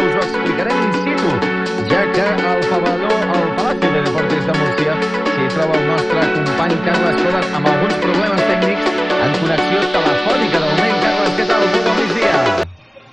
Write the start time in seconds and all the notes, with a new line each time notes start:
Already playing: F#2 F#3 A3 C#4 F#4 A4, riser
0.21 F#4, open hi-hat, maracas
0.34 F#3 C#4 B4, closed hi-hat, maracas
0.46 C#4, snare, closed hi-hat, maracas
0.58 maracas
0.70 F#3 C#4 G#4 A4 B4 C#5, open hi-hat, maracas
0.82 F#4, closed hi-hat, maracas
0.94 B4, snare, closed hi-hat, maracas
1.06 F#3 C#4 A4
1.18 A4, open hi-hat, maracas
1.30 B4, closed hi-hat, maracas
1.42 F#3 C#4 F#4 A4 C#5, snare, closed hi-hat, maracas
1.66 F#3, open hi-hat, maracas
1.78 F#4, closed hi-hat, maracas
1.90 F#3 C#4 F#4 A4 C#5, snare, closed hi-hat, maracas
2.14 F#4, open hi-hat, maracas
2.26 F#3 C#4 B4, closed hi-hat, maracas
2.38 C#4 F#4 A4, snare, closed hi-hat, maracas
2.50 maracas
2.62 F#3 C#4 A4 C#5, open hi-hat, maracas
2.74 F#4, closed hi-hat, maracas
2.86 B4, snare, closed hi-hat, maracas
2.98 F#3 C#4 A4
3.10 A4 C#5, open hi-hat, maracas
3.22 B4, closed hi-hat, maracas
3.34 F#3 C#4 A4 C#5, snare, closed hi-hat, maracas
3.58 F#3, open hi-hat, maracas
3.70 F#4, closed hi-hat, maracas
3.82 F#3 C#4 F#4 A4 C#5, snare, closed hi-hat, maracas
4.06 F#4, open hi-hat, maracas
4.18 F#3 C#4 B4, closed hi-hat, maracas
4.30 C#4, snare, closed hi-hat, maracas
4.41 maracas
4.54 F#3 C#4 A4 C#5, open hi-hat, maracas
4.66 F#4, closed hi-hat, maracas
4.78 B4, snare, closed hi-hat, maracas
4.90 F#3 C#4 A4
5.02 A4, open hi-hat, maracas
5.14 B4, closed hi-hat, maracas
5.25 F#3 C#4 A4 C#5, snare, closed hi-hat, maracas
5.50 F#3, open hi-hat, maracas
5.62 F#4, closed hi-hat, maracas
5.73 F#3 C#4 F#4 A4, snare, closed hi-hat, maracas
5.98 F#4, open hi-hat, maracas
6.10 F#3 C#4 B4, closed hi-hat, maracas
6.22 A3 C#4 F#4, snare, closed hi-hat, maracas
6.35 maracas
6.46 F#3 C#4 A4 C#5, open hi-hat, maracas
6.57 F#4, closed hi-hat, maracas
6.69 B4, snare, closed hi-hat, maracas
6.82 F#3 C#4 A4
6.94 A3 F#4 B4, open hi-hat, maracas
7.06 F#5, closed hi-hat, maracas
7.18 F#3 C#4 F#4 A4, snare, closed hi-hat, maracas
7.30 maracas
7.42 C#5, open hi-hat, maracas
7.54 F#4, closed hi-hat, maracas
7.66 F#3 D4 F#4 A4 D5, snare, closed hi-hat, maracas
7.90 F#4, snare, open hi-hat, maracas
8.01 F#3 D4 B4, closed hi-hat, maracas
8.14 C#4, snare, closed hi-hat, maracas
8.26 maracas
8.37 F#3 D4 A4 C#5 E5, snare, open hi-hat, maracas
8.50 F#4, closed hi-hat, maracas
8.62 B4, snare, closed hi-hat, maracas
8.74 F#3 D4 A4
8.86 F#4, snare, open hi-hat, maracas
8.98 B4, closed hi-hat, maracas
9.10 F#3 D4 F#4 A4 C#5 D5, snare, closed hi-hat, maracas
9.34 F#3, snare, open hi-hat, maracas
9.46 F#4, closed hi-hat, maracas
9.58 F#3 D4 F#4 A4 D5 F#5, snare, closed hi-hat, maracas
9.82 F#4, snare, open hi-hat, maracas
9.94 F#3 D4 B4, closed hi-hat, maracas
10.06 C#4 F#4 D5, snare, closed hi-hat, maracas
10.18 maracas
10.30 F#3 D4 A4 C#5, snare, open hi-hat, maracas
10.42 F#4, closed hi-hat, maracas
10.54 B4, snare, closed hi-hat, maracas
10.66 F#3 D4 A4
10.78 F#4 D5 F#5, snare, open hi-hat, maracas
10.90 B4, closed hi-hat, maracas
11.01 F#3 D4 A4 C#5, snare, closed hi-hat, maracas
11.26 F#3, snare, open hi-hat, maracas
11.38 F#4, closed hi-hat, maracas
11.50 F#3 D4 F#4 A4 D5, snare, closed hi-hat, maracas
11.62 snare
11.74 F#4, snare, open hi-hat, maracas
11.86 F#3 D4 B4, snare, closed hi-hat, maracas
11.97 C#4, snare, closed hi-hat, maracas
12.10 snare, maracas
12.22 F#3 D4 A4 C#5 E5, snare, open hi-hat, maracas
12.34 F#4, snare, closed hi-hat, maracas
12.45 B4, snare, closed hi-hat, maracas
12.58 F#3 D4 A4, snare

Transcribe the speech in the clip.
us ho explicarem in situ, ja que al pavelló, al Palacio de Deportes de Múrcia s'hi troba el nostre company Carles Coder amb alguns problemes tècnics en connexió telefònica. De moment, Carles, què tal? Molt bon migdia.